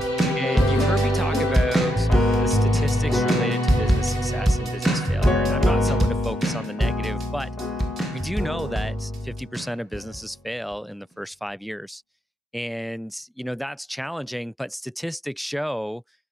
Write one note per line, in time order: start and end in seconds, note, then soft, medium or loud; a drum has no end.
0.00 2.10 C3 medium
0.00 0.25 A3 medium
0.00 0.26 C4 medium
0.00 0.27 G4 medium
0.00 2.11 G4 medium
0.00 0.31 B4 loud
0.00 2.10 B4 medium
0.00 closed hi-hat soft
0.18 finger snap medium
0.18 snare loud
0.18 closed hi-hat medium
0.55 1.52 G1 medium
0.55 0.72 A3 medium
0.55 0.73 C4 medium
0.55 0.74 G4 medium
0.55 kick medium
0.55 closed hi-hat medium
0.60 0.75 C5 medium
0.76 1.22 A3 medium
0.76 1.23 C4 medium
0.76 1.24 G4 medium
0.76 snare soft
0.80 1.24 D5 loud
0.80 closed hi-hat medium
0.97 closed hi-hat medium
1.17 closed hi-hat soft
1.33 2.12 A3 medium
1.33 2.12 C4 medium
1.33 2.13 G4 medium
1.33 closed hi-hat medium
1.37 2.14 B4 medium
1.55 kick medium
1.55 closed hi-hat medium
1.71 finger snap medium
1.71 snare loud
1.71 closed hi-hat medium
1.96 2.10 A1 medium
2.10 2.45 G#1 medium
2.10 5.59 B2 medium
2.10 2.89 G#3 loud
2.10 5.59 B3 medium
2.10 2.90 B3 medium
2.10 5.59 F#4 medium
2.10 2.91 F#4 medium
2.10 kick medium
2.10 open hi-hat soft
2.15 2.92 A#4 loud
2.34 closed hi-hat medium
2.51 3.16 G#1 loud
2.51 closed hi-hat medium
2.73 snare soft
2.73 closed hi-hat soft
2.88 closed hi-hat medium
3.09 4.32 G#3 medium
3.09 4.33 B3 medium
3.09 4.33 F#4 medium
3.09 closed hi-hat soft
3.14 4.34 B4 medium
3.28 finger snap medium
3.28 snare medium
3.28 closed hi-hat medium
3.51 closed hi-hat soft
3.68 4.64 F#1 medium
3.68 kick medium
3.68 closed hi-hat medium
3.89 kick medium
3.89 closed hi-hat medium
4.08 closed hi-hat medium
4.27 closed hi-hat soft
4.46 kick medium
4.46 closed hi-hat medium
4.66 closed hi-hat medium
4.82 finger snap medium
4.82 snare loud
4.82 closed hi-hat medium
5.05 5.22 F#1 medium
5.05 closed hi-hat soft
5.22 5.56 F#1 medium
5.22 5.54 G#3 medium
5.22 5.55 B3 medium
5.22 5.56 F#4 medium
5.22 kick medium
5.22 closed hi-hat medium
5.27 5.57 C#5 loud
5.45 closed hi-hat medium
5.61 6.28 G#1 medium
5.61 6.55 G#3 medium
5.61 5.70 A#3 medium
5.61 6.56 F#4 medium
5.61 kick medium
5.61 closed hi-hat medium
5.66 6.59 B3 medium
5.66 6.57 A#4 loud
5.85 snare soft
5.85 closed hi-hat soft
6.00 kick medium
6.00 closed hi-hat medium
6.24 closed hi-hat soft
6.41 finger snap medium
6.41 snare medium
6.41 closed hi-hat medium
6.64 closed hi-hat soft
6.79 7.76 A#1 medium
6.79 7.42 G#3 medium
6.79 7.43 B3 medium
6.79 7.43 F#4 medium
6.79 kick medium
6.79 closed hi-hat medium
6.83 7.44 G#4 medium
7.03 closed hi-hat soft
7.20 closed hi-hat medium
7.40 closed hi-hat soft
7.57 8.20 G#3 medium
7.57 8.21 B3 medium
7.57 8.21 F#4 medium
7.57 closed hi-hat medium
7.62 8.22 G#4 medium
7.79 kick medium
7.79 closed hi-hat medium
7.96 finger snap medium
7.96 snare loud
7.96 closed hi-hat medium
8.18 8.34 F#1 medium
8.18 closed hi-hat soft
8.35 8.69 F#1 medium
8.35 9.58 G#3 medium
8.35 8.43 A#3 medium
8.35 9.59 F#4 medium
8.35 kick medium
8.35 closed hi-hat medium
8.39 9.62 B3 medium
8.39 9.60 A#4 medium
8.59 closed hi-hat soft
8.76 9.40 G#1 loud
8.76 kick medium
8.76 closed hi-hat medium
8.99 closed hi-hat soft
9.14 closed hi-hat medium
9.37 closed hi-hat soft
9.55 finger snap medium
9.55 snare medium
9.55 closed hi-hat medium
9.91 10.88 F#1 medium
9.91 10.54 G#3 medium
9.91 10.55 B3 medium
9.91 10.55 F#4 medium
9.91 kick medium
9.91 closed hi-hat medium
9.96 10.01 C5 medium
10.03 10.60 C#5 medium
10.14 kick medium
10.14 snare soft
10.14 closed hi-hat soft
10.33 closed hi-hat medium
10.52 closed hi-hat soft
10.69 11.32 G#3 medium
10.69 10.77 A#3 soft
10.69 11.33 F#4 medium
10.69 kick medium
10.69 closed hi-hat medium
10.73 11.35 B3 medium
10.73 11.34 A#4 medium
10.91 closed hi-hat soft
11.07 finger snap medium
11.07 snare loud
11.07 closed hi-hat medium
11.29 11.45 F#1 medium
11.29 closed hi-hat soft
11.47 11.80 F#1 medium
11.47 11.78 G#3 medium
11.47 11.79 B3 medium
11.47 11.80 F#4 medium
11.47 kick medium
11.47 closed hi-hat medium
11.51 11.81 G#4 medium
11.70 closed hi-hat soft